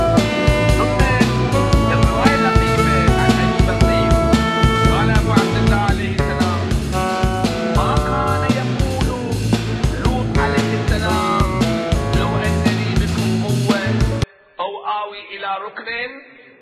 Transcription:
Already playing: E4 F#4 B4 D5 F#5 B5 D6
0.06 A1
0.16 F#3 B3 D4 F#4, snare, closed hi-hat
0.47 B1, kick, closed hi-hat
0.57 A1
0.68 G#1 F#3 B3 D4 F#4, kick, closed hi-hat
1.00 kick, closed hi-hat
1.09 A1
1.20 F#3 B3 D4 E4, snare, closed hi-hat
1.28 F#4
1.51 G#1 C#4, closed hi-hat
1.72 A1 E3 A3 C#4 E4 A4 E5 C#6, kick, closed hi-hat
2.03 kick, closed hi-hat
2.14 G#1
2.25 E3 A3 C#4 E4 A4, snare, closed hi-hat
2.55 A1, kick, closed hi-hat
2.66 B1, snare, closed hi-hat
2.76 C#2 E3 A3 C4 E4 A4, closed hi-hat
2.84 C#4
3.08 B1 F#4, kick, closed hi-hat
3.18 closed hi-hat
3.28 E3 A3 C#4 F4, snare, closed hi-hat
3.36 F#4
3.59 G#1, kick, closed hi-hat
3.80 A1 E3 A3 B3 E4 F#4, kick, closed hi-hat
3.87 C#4
4.11 kick, closed hi-hat
4.21 C#2
4.32 E3 A3 C#4 E4 A4, snare, closed hi-hat
4.63 B1, kick, closed hi-hat
4.74 A1, snare
4.84 C#2 E3 A3 C#4 E4 A4, kick, closed hi-hat
4.99 B1
5.15 kick, closed hi-hat
5.25 A1
5.36 E3 A3 C#4 E4 F#4 A4, muted picked electric bass stroke, snare, closed hi-hat
5.51 A1
5.67 A2, kick, closed hi-hat
5.88 F#1 F#3 A3 C#4 F#4, kick, closed hi-hat
6.19 C#2 C#3, kick, closed hi-hat
6.40 F#2 F#3 A3 C#4 F#4, snare, closed hi-hat
6.71 C#2, kick, closed hi-hat
6.82 closed hi-hat
6.93 F#3 G#3 C#4 F#4, closed hi-hat
6.99 A3
7.08 snare
7.23 A1, kick, closed hi-hat
7.33 G#1, closed hi-hat
7.44 E3 F#3 A3 C#4 F4, snare, closed hi-hat
7.52 F#4
7.75 A1 D3, kick, closed hi-hat
7.85 A#1
7.96 B1 F#3 B3 D4 F#4, kick, closed hi-hat
8.27 F#1, closed hi-hat
8.49 B2 F#3 B3 D4 E4, snare, closed hi-hat
8.57 F#4
8.79 F#1, kick, closed hi-hat
8.90 closed hi-hat
9.01 F#3 B3 D4 A4, kick, closed hi-hat
9.31 G#1, closed hi-hat
9.42 A1, closed hi-hat
9.53 A3 F#4, snare, closed hi-hat
9.69 C#4 A4
9.83 G#1, kick, closed hi-hat
9.96 D4 B4
10.05 A1 E3 A3 C#4 E4, kick, closed hi-hat
10.35 E2 C#3, kick, closed hi-hat
10.57 A2 E3 A3 C#4 E4, snare, closed hi-hat
10.88 E2, kick, closed hi-hat
10.99 closed hi-hat
11.05 E3 F3
11.09 F#3 A3 C#4 E4, closed hi-hat
11.40 C#2, kick, closed hi-hat
11.52 B1
11.60 E3 A3 B3 E4, snare, closed hi-hat
11.68 C#4
11.92 C#2 C#3, kick, closed hi-hat
12.04 G#1
12.13 A1 E3 A3 C4 F#4, kick, closed hi-hat
12.44 E2, closed hi-hat
12.65 A2 E3 A3 C#4 F#4, snare, closed hi-hat
12.96 E2, kick, closed hi-hat
13.07 snare, closed hi-hat
13.17 A2 E3 A3 C#4 F4, closed hi-hat
13.24 F#4
13.48 B2, closed hi-hat
13.59 closed hi-hat
13.69 snare, closed hi-hat
13.85 A2 B3 G#4
14.00 A2 C#4 A4, kick, closed hi-hat
14.12 E4 C#5

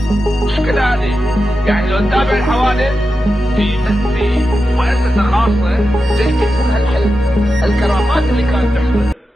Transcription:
Already playing: G#1 B3 F#4 G#4 D#5 A#5
0.10 G#3
0.26 G#4
0.42 G#4
0.57 D#4
0.73 G#4
1.36 G#3
1.68 G#3 A#4
2.00 G#3
2.15 G#4
2.31 G#4
2.47 D#4
2.63 G#4
3.26 G#3
3.57 G#3
3.89 G#3
4.05 G#4
4.21 B1 D#4 G#4 C#5
4.36 D#4
4.52 G#4
5.15 G#3
5.47 G#3
5.78 G#3
5.94 G#4
6.10 G#4
6.26 D#4
6.42 G#4
7.05 G#3
7.36 G#3
7.68 G#3
7.84 G#4
8.00 G#4
8.15 D#4
8.31 B3
8.63 A#3
8.94 G#3

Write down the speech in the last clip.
مشكلة هذه؟ يعني لو نتابع الحوادث في في مؤسسة خاصة جاي يكتبون هال هالكرامات اللي كانت تحصل.